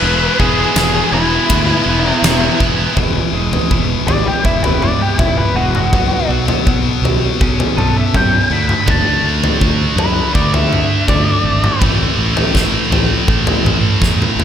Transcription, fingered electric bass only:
0, 0, Header, 1, 2, 480
1, 0, Start_track
1, 0, Tempo, 736196
1, 24, Time_signature, 4, 2, 24, 8
1, 9416, End_track
2, 0, Start_track
2, 0, Title_t, "Fingered electric bass"
2, 0, Program_c, 0, 33
2, 14, Note_on_c, 0, 28, 102
2, 175, Note_off_c, 0, 28, 0
2, 257, Note_on_c, 0, 28, 88
2, 416, Note_off_c, 0, 28, 0
2, 493, Note_on_c, 0, 28, 96
2, 654, Note_off_c, 0, 28, 0
2, 731, Note_on_c, 0, 28, 102
2, 893, Note_off_c, 0, 28, 0
2, 974, Note_on_c, 0, 38, 93
2, 1134, Note_off_c, 0, 38, 0
2, 1211, Note_on_c, 0, 28, 87
2, 1373, Note_off_c, 0, 28, 0
2, 1449, Note_on_c, 0, 28, 89
2, 1611, Note_off_c, 0, 28, 0
2, 1695, Note_on_c, 0, 28, 82
2, 1856, Note_off_c, 0, 28, 0
2, 1933, Note_on_c, 0, 28, 96
2, 2088, Note_off_c, 0, 28, 0
2, 2170, Note_on_c, 0, 28, 78
2, 2326, Note_off_c, 0, 28, 0
2, 2416, Note_on_c, 0, 28, 90
2, 2571, Note_off_c, 0, 28, 0
2, 2653, Note_on_c, 0, 32, 94
2, 2809, Note_off_c, 0, 32, 0
2, 2894, Note_on_c, 0, 28, 87
2, 3202, Note_off_c, 0, 28, 0
2, 3381, Note_on_c, 0, 28, 82
2, 3535, Note_off_c, 0, 28, 0
2, 3614, Note_on_c, 0, 28, 90
2, 3863, Note_off_c, 0, 28, 0
2, 3863, Note_on_c, 0, 35, 89
2, 4016, Note_off_c, 0, 35, 0
2, 4099, Note_on_c, 0, 35, 79
2, 4254, Note_off_c, 0, 35, 0
2, 4346, Note_on_c, 0, 35, 90
2, 4498, Note_off_c, 0, 35, 0
2, 4576, Note_on_c, 0, 35, 93
2, 4732, Note_off_c, 0, 35, 0
2, 4828, Note_on_c, 0, 35, 88
2, 4980, Note_off_c, 0, 35, 0
2, 5068, Note_on_c, 0, 35, 81
2, 5220, Note_off_c, 0, 35, 0
2, 5305, Note_on_c, 0, 42, 84
2, 5458, Note_off_c, 0, 42, 0
2, 5545, Note_on_c, 0, 38, 87
2, 5698, Note_off_c, 0, 38, 0
2, 5788, Note_on_c, 0, 38, 100
2, 5940, Note_off_c, 0, 38, 0
2, 6019, Note_on_c, 0, 38, 78
2, 6174, Note_off_c, 0, 38, 0
2, 6267, Note_on_c, 0, 38, 94
2, 6419, Note_off_c, 0, 38, 0
2, 6495, Note_on_c, 0, 42, 91
2, 6651, Note_off_c, 0, 42, 0
2, 6747, Note_on_c, 0, 38, 96
2, 7051, Note_off_c, 0, 38, 0
2, 7223, Note_on_c, 0, 38, 93
2, 7376, Note_off_c, 0, 38, 0
2, 7454, Note_on_c, 0, 32, 84
2, 7610, Note_off_c, 0, 32, 0
2, 7702, Note_on_c, 0, 33, 95
2, 7854, Note_off_c, 0, 33, 0
2, 7936, Note_on_c, 0, 33, 85
2, 8090, Note_off_c, 0, 33, 0
2, 8177, Note_on_c, 0, 33, 90
2, 8331, Note_off_c, 0, 33, 0
2, 8410, Note_on_c, 0, 33, 96
2, 8566, Note_off_c, 0, 33, 0
2, 8660, Note_on_c, 0, 33, 89
2, 8812, Note_off_c, 0, 33, 0
2, 8888, Note_on_c, 0, 33, 85
2, 9044, Note_off_c, 0, 33, 0
2, 9134, Note_on_c, 0, 40, 93
2, 9287, Note_off_c, 0, 40, 0
2, 9360, Note_on_c, 0, 33, 90
2, 9416, Note_off_c, 0, 33, 0
2, 9416, End_track
0, 0, End_of_file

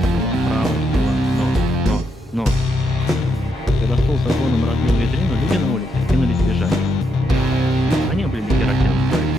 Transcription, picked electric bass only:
0, 0, Header, 1, 2, 480
1, 0, Start_track
1, 0, Key_signature, -3, "minor"
1, 0, Tempo, 605449
1, 23, Time_signature, 4, 2, 24, 8
1, 7429, End_track
2, 0, Start_track
2, 0, Title_t, "Picked electric bass"
2, 0, Program_c, 0, 34
2, 26, Note_on_c, 0, 29, 98
2, 137, Note_off_c, 0, 29, 0
2, 149, Note_on_c, 0, 34, 97
2, 258, Note_off_c, 0, 34, 0
2, 269, Note_on_c, 0, 24, 88
2, 491, Note_off_c, 0, 24, 0
2, 514, Note_on_c, 0, 27, 95
2, 734, Note_off_c, 0, 27, 0
2, 747, Note_on_c, 0, 24, 86
2, 1196, Note_off_c, 0, 24, 0
2, 1235, Note_on_c, 0, 29, 93
2, 1455, Note_off_c, 0, 29, 0
2, 1955, Note_on_c, 0, 24, 98
2, 2400, Note_off_c, 0, 24, 0
2, 2430, Note_on_c, 0, 27, 91
2, 2541, Note_off_c, 0, 27, 0
2, 2548, Note_on_c, 0, 24, 83
2, 2771, Note_off_c, 0, 24, 0
2, 2909, Note_on_c, 0, 24, 100
2, 3356, Note_off_c, 0, 24, 0
2, 3379, Note_on_c, 0, 27, 90
2, 3831, Note_off_c, 0, 27, 0
2, 3876, Note_on_c, 0, 24, 110
2, 4319, Note_off_c, 0, 24, 0
2, 4354, Note_on_c, 0, 31, 94
2, 4462, Note_off_c, 0, 31, 0
2, 4704, Note_on_c, 0, 24, 86
2, 4817, Note_off_c, 0, 24, 0
2, 4825, Note_on_c, 0, 29, 88
2, 5273, Note_off_c, 0, 29, 0
2, 5301, Note_on_c, 0, 31, 91
2, 5525, Note_off_c, 0, 31, 0
2, 5539, Note_on_c, 0, 24, 90
2, 5653, Note_off_c, 0, 24, 0
2, 5656, Note_on_c, 0, 24, 75
2, 5771, Note_off_c, 0, 24, 0
2, 5787, Note_on_c, 0, 24, 102
2, 6233, Note_off_c, 0, 24, 0
2, 6251, Note_on_c, 0, 27, 94
2, 6368, Note_off_c, 0, 27, 0
2, 6381, Note_on_c, 0, 24, 83
2, 6605, Note_off_c, 0, 24, 0
2, 6735, Note_on_c, 0, 24, 94
2, 7187, Note_off_c, 0, 24, 0
2, 7217, Note_on_c, 0, 27, 88
2, 7429, Note_off_c, 0, 27, 0
2, 7429, End_track
0, 0, End_of_file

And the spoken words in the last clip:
скула, правая скула, нос, нос, нос. Когда стул со звоном разбил витрину, люди на улице кинулись бежать. Они облили керосином столики